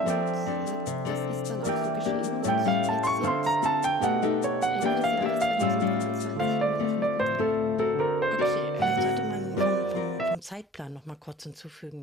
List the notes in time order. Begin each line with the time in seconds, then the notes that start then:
Already playing: C4 E5
0.03 F3 C4 D4 A4 C5
0.07 D5 G5, shaker
0.27 shaker
0.46 C4 D4 A4
0.67 shaker
0.86 C3, shaker
1.05 C4 D4 A4, shaker
1.45 shaker
1.63 E3 A#3 D4 A#4 D5 E5, shaker
1.67 G4 G5
1.84 shaker
2.04 A#3 D4 G4, shaker
2.24 shaker
2.43 A2 G3 C#4 E4 A4 C#5, shaker
2.47 E5 G5
2.64 G3 C#4 E4 F5, shaker
2.84 shaker
2.89 A5
3.03 C6 C#6, shaker
3.20 D3 D4 F4 A4 C5
3.24 C4 E5 F5 C6, shaker
3.44 A#5, shaker
3.62 C4 F4 A4 A5, shaker
3.83 G5, shaker
4.00 B2 A3 B3 D#4 G4 A4 D#5 F#5, shaker
4.05 F#5
4.22 A3 D#4 G4 A4, shaker
4.42 C#5, shaker
4.62 F#5, shaker
4.79 E3 A#3 D4 G4 A#4, shaker
4.84 D5 E5 G5
5.01 F5, shaker
5.21 A#3 D4 G4
5.26 E5
5.40 F5, shaker
5.57 G3 A3 F4 G4, shaker
5.61 A2 C#4 F4 C#5 E6
5.80 G3 C#4 F4, shaker
6.00 shaker
6.20 shaker
6.35 D3 F4 A4
6.40 A3 C4 F4 C5 E5 F5
6.61 D5
6.79 A3 C4 F4
7.02 D5
7.19 A2 C5
7.38 A3 C4 F4 A4
7.78 C4 F#4 A4 A#4
7.94 D3 F#4
7.99 D3 A#4 C5
8.22 C5
8.38 C4 F#4 A#4 D5
8.78 A2 F#5
8.96 C4 F#4 A#4
9.53 G3 C4 F4 A#4
9.57 F4 A#4 C5 D5
9.95 C4 F4 A#4
10.20 E5